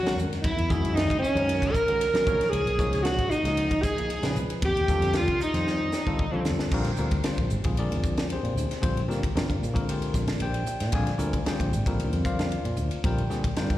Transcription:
Already playing: F#4
0.03 D#3 F#3 G#3 C#4 F#4 A#4, snare, ride
0.16 F#2, hi-hat pedal
0.33 snare, ride
0.42 F#2 E4, kick, ride
0.56 E2, ride
0.69 D#3 G#3 C#4 F#4 G#4, kick, hi-hat pedal
0.82 F#2, ride
0.94 D#4, snare, ride
1.10 C#2, kick, ride
1.19 C#4, muted fretless electric bass stroke
1.24 hi-hat pedal
1.35 F#2 D#3 G#3 C#4 F#4 A#4, ride
1.49 ride
1.62 kick, ride
1.72 A#4, kick, hi-hat pedal
1.88 D#3 G#3 C#4 F#4 A#4, ride
2.01 snare, ride
2.14 D#3 F#3 G#3 C#4 F#4 G#4, snare, ride
2.26 C#2 F3 A#3 D#4 G#4 C#5, kick, hi-hat pedal
2.41 muted fretless electric bass stroke, snare, ride
2.50 C#2 G#4, ride
2.66 B1, ride
2.79 F3 A#3 D#4 G#4 C#5, kick, hi-hat pedal
2.92 C#2, snare, ride
3.03 F#4, snare, ride
3.18 G#1, kick, ride
3.30 D#4, muted fretless electric bass stroke, hi-hat pedal
3.44 C#2 F3 A#3 D#4 G#4 D#5, snare, ride
3.57 ride
3.71 kick, ride
3.83 G#4, kick, hi-hat pedal
3.97 F3 A#3 D#4 G#4 D#5, ride
4.10 ride
4.22 A#2 C#3 F3 D#4 G#4 B4, snare, ride
4.35 C#2, hi-hat pedal
4.49 muted fretless electric bass stroke, ride
4.62 F2 G4, kick, ride
4.76 D#2, ride
4.88 D3 G3 C4 F4 A4, kick, hi-hat pedal
5.01 F2, snare, ride
5.13 F4, snare, ride
5.18 F4
5.27 C2, kick, ride
5.40 D#4, muted fretless electric bass stroke, hi-hat pedal
5.54 F2 D#3 G3 C4 F4 C5, snare, ride
5.67 snare
5.92 snare, hi-hat pedal
6.06 D3 G3 C4 F4 A4, kick
6.19 kick
6.32 D3 F3 G3 C4 F4 A4
6.45 F2, snare, hi-hat pedal
6.59 muted fretless electric bass stroke, snare
6.71 A#1 D3 G3 C4 F4 A#4, kick, crash
6.85 snare, ride
6.96 D2 D3 G3 C4 F4 A#4, hi-hat pedal
7.11 kick, ride
7.24 D3 G3 C4 F4 G4 G#4 C5, muted fretless electric bass stroke, snare, ride
7.38 A#1, kick, ride
7.50 G#1, hi-hat pedal
7.64 A#1 D3 G#3 C4 F4 G#4, kick, ride
7.77 D4 G#4 A#4 D5, ride
7.91 F2, ride
8.04 kick, hi-hat pedal
8.17 snare, ride
8.30 C4 G4 G#4 C5, ride
8.43 A#2, ride
8.55 D2, hi-hat pedal
8.71 snare, ride
8.81 A#1 D3 G3 C4 F4 C5, kick, ride
8.97 ride
9.08 A#2 D3 G3 A#3 C4 F4 G4 A#4, snare, hi-hat pedal
9.23 kick, ride
9.35 G2 D3 G3 C4 F4 A#4, snare, ride
9.50 kick, ride
9.61 A#2, hi-hat pedal
9.74 D3 G#3 C4 F4 A#4, kick, ride
9.89 C4 G4 G#4 C5, ride
10.01 muted fretless electric bass stroke, ride
10.14 A#1, kick, snare, hi-hat pedal
10.28 snare, ride
10.40 A#1 G4 C5 D5 G5, ride
10.54 ride
10.66 muted fretless electric bass stroke, hi-hat pedal
10.80 A#2, snare, ride
10.92 A#1 D3 G3 C4 F4 G#4 D5 F5 G#5, kick, ride
11.07 snare, ride
11.18 D2 D3 G3 C4 F4 A#4, hi-hat pedal
11.33 kick, ride
11.46 D3 G3 C4 F4 G4 G#4 C5 D5 G5, muted fretless electric bass stroke, snare, ride
11.60 A#1, kick, ride
11.72 G#1, hi-hat pedal
11.86 A#1 D3 G3 C4 F4 A#4, kick, ride
12.00 ride
12.12 F2, ride
12.25 F4 C5 D5 F5, kick, hi-hat pedal
12.39 snare, ride
12.52 ride
12.65 A#2, ride
12.77 D2, hi-hat pedal
12.91 ride
13.04 A#1 D3 G3 C4 F4 G4 A#4 C5 D5 G5, kick, ride
13.18 ride
13.29 A#2 D3 G3 C4 F4 G#4, snare, hi-hat pedal
13.44 muted fretless electric bass stroke, kick, ride
13.56 G2 D3 G3 C4 F4 G4 A#4 C5 D5 G5, snare, ride
13.70 kick, ride

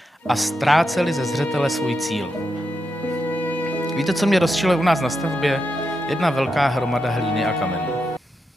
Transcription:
0.25 G#2 B2 B3 A#4 D#5
0.95 B3
1.65 D#4 A#4
2.34 G#2 E3 G#4 B4 E5
3.03 B3
3.72 E4 G#4
4.40 C#2 C#4 G#4
5.08 C#4
5.77 E4 G#4
6.46 B1 D#3 D#4 F#4 D#5
7.17 D#4
7.87 F#4 B4

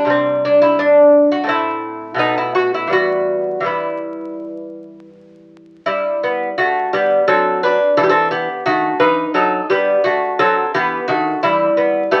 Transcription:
Already playing: D4
0.05 C3 G3
0.10 C4
0.45 D4
0.62 E4
0.79 D4
1.32 F#4
1.44 A2 A3 C4
1.49 E4
2.14 B2 A3 B3
2.19 D#4
2.38 E4
2.55 F#4
2.74 E4
2.87 E3 G3 B3
2.92 F#4
3.60 E3 G3 B3
3.66 E4
5.86 G3 E4
6.23 B3
6.58 A3 F#4
6.93 G3 B3 G4
7.28 F#3 C4 A4
7.63 D4 B4
7.97 E3 A4
8.03 G4
8.09 C4 A4
8.31 B3 G4
8.66 D#3 A3 F#4
9.00 E3 D#4 B4
9.34 F#3 D#4 A4
9.70 G3 B3 G4
10.04 A3 F#4
10.39 F#3 C4 A4
10.74 E3 B3 G4
11.08 D#3 A3 F#4
11.43 E3 G3 E4
11.77 B3
12.11 A3 B3 G4

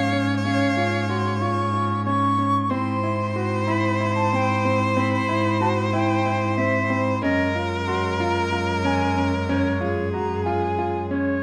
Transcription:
Already playing: G#2 C#3 A#3 C#4 C#5 F5
0.13 C#4
0.44 C#4 F5
0.77 F4
1.09 F#4 C6
1.41 F4 C#6
1.74 F4
2.05 C#4 C#6
2.39 C#4
2.70 G#2 C3 C4 E4 C5 C6
3.03 E4
3.36 F#4
3.66 E4 B5
4.01 E4
4.16 A5
4.31 C4 A5
4.36 G5
4.65 C4
4.97 C4 B5
5.29 E4
5.61 F#4 A5
5.93 E4 G5
6.26 E4
6.56 C4 E5
6.90 C4
7.22 F#2 C#3 F#3 G#3 C#4 A#4 D#5
7.55 F4
7.86 F#4 C6
8.18 F4 A#5
8.52 F4
8.83 C#4 G#5 A#5
9.17 C#4
9.48 C#4 C#5
9.81 F4 G#4
10.13 F#4 A#5
10.45 F4 G#5
10.78 F4
11.11 C#4 C#5

